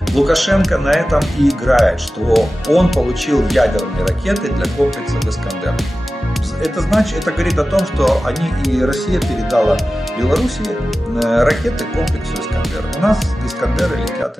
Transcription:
Already playing: analog synth pad G#3 D#4 F4 C5
0.07 analog synth bass F2, kick, snare, closed hi-hat
0.22 analog synth bass F1
0.36 closed hi-hat
0.50 analog synth bass F1
0.64 analog synth bass F1, kick, closed hi-hat
0.79 analog synth bass F1
0.93 closed hi-hat
1.08 analog synth bass F1
1.22 analog synth bass F1, kick, snare, closed hi-hat
1.36 analog synth bass F1
1.50 closed hi-hat
1.65 analog synth bass F1
1.79 analog synth bass D#1, analog synth pad A#3 F#4 C#5, kick, closed hi-hat
1.93 analog synth bass D#1
2.08 closed hi-hat
2.22 analog synth bass D#1
2.36 analog synth bass D#2, kick, snare, closed hi-hat
2.50 analog synth bass D#1
2.65 closed hi-hat
2.79 analog synth bass D#1
2.93 analog synth bass D#1, kick, closed hi-hat
3.07 analog synth bass D#1
3.22 closed hi-hat
3.36 analog synth bass D#1
3.50 analog synth bass D#1, kick, snare, closed hi-hat
3.64 analog synth bass D#1
3.79 closed hi-hat
3.93 analog synth bass D#1
4.07 analog synth bass A#1, analog synth pad C#4 F4, kick, closed hi-hat
4.22 analog synth bass A#1
4.36 closed hi-hat
4.50 analog synth bass A#1
4.65 analog synth bass A#2, kick, snare, closed hi-hat
4.79 analog synth bass A#1
4.93 closed hi-hat
5.08 analog synth bass A#1
5.22 analog synth bass A#1, kick, closed hi-hat
5.36 analog synth bass A#1
5.50 closed hi-hat
5.65 analog synth bass A#1
5.79 kick, snare, closed hi-hat
5.93 analog synth bass A#1
6.08 closed hi-hat
6.22 analog synth bass A#1
6.36 analog synth bass F#1, analog synth pad G#3 F#4, kick, closed hi-hat
6.50 analog synth bass F#1
6.65 closed hi-hat
6.79 analog synth bass F#1
6.93 analog synth bass F#2, kick, snare, closed hi-hat
7.07 analog synth bass F#1
7.22 closed hi-hat
7.36 analog synth bass F#1
7.50 analog synth bass F#2, kick, closed hi-hat
7.64 analog synth bass F#1
7.79 closed hi-hat
7.93 analog synth bass C#2
8.07 analog synth bass C#2, kick, snare, closed hi-hat
8.22 analog synth bass F#1
8.36 closed hi-hat
8.50 analog synth bass F#1
8.64 analog synth bass F1, analog synth pad D#4 F4 C5, soft synth lead G#4, kick, closed hi-hat
8.79 analog synth bass F1
8.93 closed hi-hat
9.07 analog synth bass F1
9.22 analog synth bass F2, soft synth lead F5, kick, snare, closed hi-hat
9.36 analog synth bass F1
9.50 closed hi-hat
9.64 analog synth bass F1
9.79 analog synth bass F1, soft synth lead D#5, kick, closed hi-hat
9.93 analog synth bass F1
10.07 closed hi-hat
10.22 analog synth bass F1
10.36 analog synth bass F1, kick, snare, closed hi-hat
10.50 analog synth bass F1
10.65 soft synth lead G#4, closed hi-hat
10.79 analog synth bass F1
10.93 analog synth bass D#1, analog synth pad A#3 F#4 C#5, soft synth lead A#4, kick, closed hi-hat
11.07 analog synth bass D#1
11.22 closed hi-hat
11.36 analog synth bass D#1
11.50 analog synth bass D#2, kick, snare, closed hi-hat
11.64 analog synth bass D#1
11.79 closed hi-hat
11.93 analog synth bass D#1
12.07 analog synth bass D#1, kick, closed hi-hat
12.22 analog synth bass D#1
12.36 closed hi-hat
12.50 analog synth bass D#1
12.65 analog synth bass D#1, kick, snare, closed hi-hat
12.79 analog synth bass D#1
12.93 closed hi-hat
13.07 analog synth bass D#1
13.22 analog synth bass A#1, analog synth pad C#4 F4, kick, closed hi-hat
13.36 analog synth bass A#1
13.50 closed hi-hat
13.65 analog synth bass A#1
13.79 analog synth bass A#2, soft synth lead A#4, kick, snare, closed hi-hat
13.93 analog synth bass A#1
14.07 soft synth lead C5, closed hi-hat

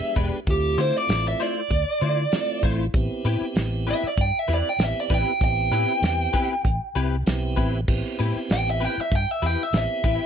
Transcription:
Already playing: tonewheel organ G#3 B3 D4 G4, lead electric guitar E5
0.16 fingered electric bass E1, clean electric guitar G#3 D4 G4 B4, kick, closed hi-hat
0.47 fingered electric bass D2, tonewheel organ A3 C4 E4 F4, lead electric guitar G4, kick, closed hi-hat
0.78 fingered electric bass D3, clean electric guitar A3 E4 F4 C5, lead electric guitar C5, closed hi-hat
0.97 lead electric guitar D5
1.09 fingered electric bass A1, snare, closed hi-hat, tambourine
1.28 lead electric guitar E5
1.40 clean electric guitar A3 E4 F4 C5, lead electric guitar D5, closed hi-hat
1.70 fingered electric bass D2, kick, closed hi-hat
2.01 fingered electric bass D3, clean electric guitar A3 E4 F4 C5, closed hi-hat
2.32 tonewheel organ A3 C4 E4 F4, snare, closed hi-hat, tambourine
2.63 fingered electric bass A1, clean electric guitar A3 E4 F4 C5, kick, closed hi-hat
2.94 fingered electric bass A1, tonewheel organ B3 C4 E4 G4, kick, closed hi-hat
3.25 fingered electric bass A2, clean electric guitar C4 E4 G4 B4, closed hi-hat
3.41 muted fingered electric bass stroke
3.56 fingered electric bass A1, snare, closed hi-hat, tambourine
3.87 clean electric guitar C4 E4 G4 B4, lead electric guitar E5, snare, closed hi-hat
4.03 muted fingered electric bass stroke
4.08 lead electric guitar D5
4.17 fingered electric bass G2, lead electric guitar G5, kick, closed hi-hat
4.39 lead electric guitar E5
4.48 fingered electric bass E2, clean electric guitar C4 E4 G4 B4, closed hi-hat
4.54 lead electric guitar D5
4.69 lead electric guitar G5
4.79 fingered electric bass A1, tonewheel organ B3 C4 E4 G4, snare, closed hi-hat, tambourine
4.84 lead electric guitar E5
5.00 lead electric guitar D5
5.10 fingered electric bass A1, clean electric guitar C4 E4 G4 B4, kick, closed hi-hat
5.14 lead electric guitar G5
5.41 fingered electric bass A1, tonewheel organ B3 C4 E4 G4, lead electric guitar G5, kick, closed hi-hat
5.71 fingered electric bass A2, clean electric guitar C4 E4 G4 B4, closed hi-hat
6.02 fingered electric bass E2, snare, closed hi-hat, tambourine
6.33 clean electric guitar C4 E4 G4 B4, kick, closed hi-hat
6.65 fingered electric bass A1, kick, closed hi-hat
6.95 fingered electric bass C2, clean electric guitar C4 E4 G4 B4, closed hi-hat
7.26 fingered electric bass B1, tonewheel organ B3 C4 E4 G4, snare, closed hi-hat, tambourine
7.56 fingered electric bass A1, clean electric guitar C4 E4 G4 B4, kick, closed hi-hat
7.88 fingered electric bass A1, tonewheel organ B3 C4 E4 G4, kick, crash
8.19 fingered electric bass A2, clean electric guitar C4 E4 G4 B4, closed hi-hat
8.36 muted fingered electric bass stroke
8.50 fingered electric bass A1, lead electric guitar G5, snare, closed hi-hat, tambourine
8.70 lead electric guitar E5
8.80 clean electric guitar C4 E4 G4 B4, closed hi-hat
8.85 lead electric guitar G5
8.98 lead electric guitar E5, muted fingered electric bass stroke
9.12 fingered electric bass G2, lead electric guitar G5, kick, closed hi-hat
9.31 lead electric guitar E5
9.42 fingered electric bass E2, clean electric guitar C4 E4 G4 B4, lead electric guitar G5, closed hi-hat
9.63 lead electric guitar E5
9.73 fingered electric bass A1, tonewheel organ B3 C4 E4 G4, snare, closed hi-hat, tambourine
9.78 lead electric guitar E5
10.04 fingered electric bass A1, clean electric guitar C4 E4 G4 B4, kick, closed hi-hat

